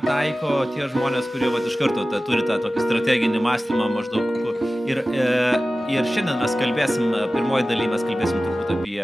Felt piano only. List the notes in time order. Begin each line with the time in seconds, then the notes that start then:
0.03 B3 D#4 F#4
0.49 B3 D#4 F#4
0.94 B3 D#4 F#4
1.41 B3 D#4 F#4
1.85 B3 D#4 F#4
2.32 B3 D#4 F#4
2.76 A#3 D#4 F#4
3.22 A#3 D#4 F#4
3.69 A#3 D#4 F#4
4.14 A#3 D4 F4
4.61 A#3 D4 F4
5.06 A#3 D4 F4
5.52 A#3 D#4 F#4
5.97 A#3 D#4 F#4
6.42 A#3 D#4 F#4
6.88 A#3 D#4 F#4
7.33 A#3 D#4 F#4
7.78 A#3 D#4 F#4
8.22 F2 G#3 C#4 F4
8.69 F2 G#3 C#4 F4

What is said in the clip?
taiko tie žmonės, kurie vat, iš karto ta, turi tą tokį strateginį mąstymą maždaug. Ir, e, ir šiandien mes kalbėsim, pirmoji daly mes kalbėsim turbūt apie